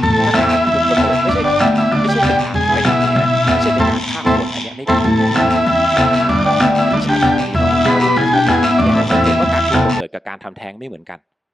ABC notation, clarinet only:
X:1
M:4/4
L:1/8
Q:1/4=192
K:Am
V:1 name="Clarinet"
z8 | z8 | z8 | z8 |
E2 C2 C2 C2 | G, A, B, B, G, D2 z | B,2 ^G =G E D E B, | A, C C4 z2 |]